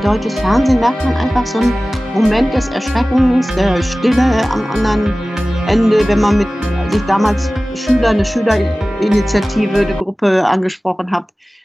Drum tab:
HH |-x-x-x-x|-x-x-x-x|-x-x-x-x|-x-x-x-x|
CP |------x-|------x-|------x-|------x-|
BD |o-o-o-o-|o-o-o-o-|o-o-o-o-|o-o-o-o-|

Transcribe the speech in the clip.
deutsches Fernsehen, merkt man einfach so einen Moment des Erschreckens, der Stille am anderen Ende, wenn man mit, als ich damals Schüler, eine Schülerinitiative, eine Gruppe angesprochen habe,